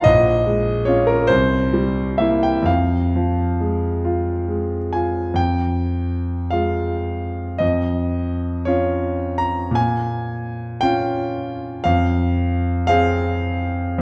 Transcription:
<<
  \new Staff \with { instrumentName = "Grand piano" } { \time 6/8 \key f \minor \tempo 4. = 54 ees''4 des''16 bes'16 c''4 e''16 g''16 | f''2~ f''8 aes''8 | g''4. f''4. | ees''4. des''4 bes''8 |
aes''4. g''4. | f''4. f''4. | }
  \new Staff \with { instrumentName = "Grand piano" } { \time 6/8 \key f \minor bes,,8 aes8 <des' f'>8 c,8 g8 <bes e'>8 | f,8 f8 aes8 f'8 aes8 f'8 | f,4. <aes f'>4. | f,4. <des' f'>4. |
bes,4. <des' f'>4. | f,4. <c' aes'>4. | }
>>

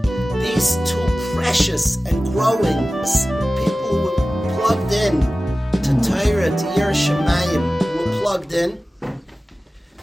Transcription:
<<
  \new Staff \with { instrumentName = "Harmonica" } { \time 4/4 \key e \minor \tempo 4 = 116 b'8 a'8 b'2. | r4 g''16 e''16 d''16 g''16 e''16 d''16 c''4.~ | c''4. r2 r8 | r4 g''16 e''16 d''16 g''16 e''16 d''16 b'4. | }
  \new Staff \with { instrumentName = "Horn section" } { \time 4/4 \key e \minor r1 | <g e'>1 | <a dis'>1 | <g d' e'>1 | }
  \new Staff \with { instrumentName = "Tine electric piano" } { \time 4/4 \key e \minor <g b d' fis'>8 <g b d' fis'>16 <g b d' fis'>4.~ <g b d' fis'>16 r4. | <g b d' e'>8 <g b d' e'>16 <g b d' e'>4.~ <g b d' e'>16 r4. | <a c' dis' fis'>8 <a c' dis' fis'>16 <a c' dis' fis'>4.~ <a c' dis' fis'>16 r4. | <g b d' fis'>8 <g b d' fis'>16 <g b d' fis'>4.~ <g b d' fis'>16 r4. | }
  \new Staff \with { instrumentName = "Fingered electric bass" } { \clef bass \time 4/4 \key e \minor r16 b,,16 b,,16 r16 b,,16 e,4 b,,16 e,8 a,,8 b,,8 | c,8 c16 r16 b,,8 r8 c,8 c,8 r8 e,16 r16 | b,,16 fis,16 fis,16 r16 fis,16 b,,4 fis,16 b,,4. | e,8 e16 r16 d,8 r8 e,8 e,8 r8 a,16 r16 | }
  \new DrumStaff \with { instrumentName = "Drums" } \drummode { \time 4/4 <hh bd>8 hh8 <hh sn tamb>8 hh8 <hh bd>8 hh8 <hh bd sn tamb>8 <hh bd>8 | <hh bd>8 hh8 <hh sn tamb>8 hh8 <hh bd>8 hh8 <hh sn tamb>8 hh8 | <hh bd>8 hh8 <hh sn tamb>8 hh8 <hh bd>8 hh8 <hh sn tamb>8 hh8 | <hh bd>8 hh8 <hh sn tamb>8 hh8 <hh bd>8 hh8 <hh sn tamb>8 hh8 | }
>>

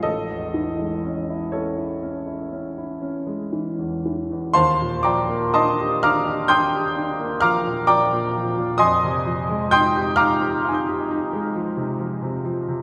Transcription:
<<
  \new Staff \with { instrumentName = "Grand piano" } { \time 9/8 \key ees \lydian \tempo 4. = 42 << { <a' ees''>4. <a' cis''>2~ <a' cis''>8 r8 | <c'' f'' a'' c'''>8 <d'' g'' bes'' d'''>8 <ees'' a'' c''' ees'''>8 <f'' bes'' d''' f'''>8 <g'' c''' ees''' g'''>4 <f'' bes'' d''' f'''>8 <d'' g'' bes'' d'''>4 | <ees'' aes'' c''' ees'''>4 <g'' c''' ees''' g'''>8 <f'' bes'' d''' f'''>2~ <f'' bes'' d''' f'''>8 r8 | } \\ { r1 r8 | r1 r8 | r2 <f'' aes'' ees''' g'''>2~ <f'' aes'' ees''' g'''>8 | } >> }
  \new Staff \with { instrumentName = "Grand piano" } { \clef bass \time 9/8 \key ees \lydian a,,16 e,16 e16 gis16 cis'16 e'16 cis'16 e'16 cis'16 e'16 cis'16 e'16 cis'16 gis16 e16 e,16 e16 e,16 | ees,16 bes,16 f16 bes16 d'16 g'16 d'16 g'16 d'16 g'16 d'16 bes16 f16 bes,16 f16 bes,16 f16 bes,16 | f,16 c16 f16 aes16 ees'16 g'16 ees'16 g'16 ees'16 g'16 ees'16 aes16 f16 c16 f16 c16 f16 c16 | }
>>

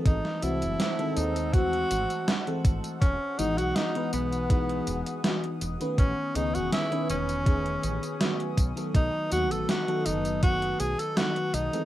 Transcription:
<<
  \new Staff \with { instrumentName = "Ambient pad" } { \time 4/4 \key e \major \tempo 4 = 81 << { e'''1 | dis'''1~ | dis'''1~ | dis'''1 | } \\ { <bis' fis'' a''>1 | gis'1 | <b' gis'' cis'''>2.~ <b' gis'' cis'''>8 <b' a''>8~ | <b' a''>1 | } >> }
  \new Staff \with { instrumentName = "Tenor saxophone" } { \time 4/4 \key e \major dis'8 e'4 dis'8 fis'4. r8 | cis'8 dis'16 fis'16 dis'8 b2 r8 | cis'8 dis'16 fis'16 e'8 cis'2 r8 | dis'8 fis'16 a'16 fis'8 dis'8 fis'8 gis'16 a'16 fis'8 dis'8 | }
  \new Staff \with { instrumentName = "FM electric piano" } { \time 4/4 \key e \major <e gis a c' a'>8 <e gis a bis fis'>8. <dis gis a bis a'>8. <e gis a bis fis'>4 r16 <e gis a bis a'>8. | r8 <e gis b dis' fis'>8. <e gis b dis' b'>8. <e gis b dis' fis'>4 <e gis b dis' fis'>8. <dis a b cis' b'>16~ | <dis a b cis' b'>8 <dis a b cis' gis'>8. <dis a b cis' b'>8. <dis a b cis' gis'>4 <dis fis a b fis'>8. <dis fis a b a'>16~ | <dis fis a b a'>8 <dis fis a b fis'>8. <dis fis a b a'>8. <dis fis a b fis'>4 <dis fis a b fis'>8. <e gis a bis a'>16 | }
  \new Staff \with { instrumentName = "Fretless electric bass" } { \clef bass \time 4/4 \key e \major gis,,16 r16 bis,,16 fis,,16 r8 dis,4 gis,,16 r8. gis,,16 r16 | e,,16 r16 gis,,16 b,,16 r8 b,,4 e,,16 r8. e,,16 r16 | a,,16 r16 cis,16 e,,16 r8 e,,4 a,,16 r8. b,,16 r16 | b,,16 r16 dis,16 a,,16 r8 fis,,4 b,,16 r8. b,,16 r16 | }
  \new DrumStaff \with { instrumentName = "Drums" } \drummode { \time 4/4 <hh bd tamb>16 sn16 <hh tamb>16 <hh tamb>16 <hh sn tamb>16 hh16 <hh tamb>16 <hh tamb>16 <hh bd tamb>16 hh16 <hh tamb>16 <hh tamb>16 <hh sn tamb>16 hh16 <hh bd tamb>16 <hh tamb>16 | <hh bd tamb>8 <hh tamb>16 <hh tamb>16 <hh sn tamb>16 hh16 <hh tamb>16 <hh tamb>16 <hh bd tamb>16 hh16 <hh tamb>16 <hh tamb>16 <hh sn tamb>16 hh16 <hh tamb>16 <hh tamb>16 | <hh bd tamb>8 <hh tamb>16 <hh tamb>16 <hh sn tamb>16 hh16 <hh tamb>16 <hh tamb>16 <hh bd tamb>16 hh16 <hh tamb>16 <hh tamb>16 <hh sn tamb>16 hh16 <hh bd tamb>16 <hh tamb>16 | <hh bd tamb>8 <hh tamb>16 <hh tamb>16 <hh sn tamb>16 hh16 <hh tamb>16 <hh tamb>16 <hh bd tamb>16 hh16 <hh tamb>16 <hh tamb>16 <hh sn tamb>16 hh16 <hh tamb>16 <hh tamb>16 | }
>>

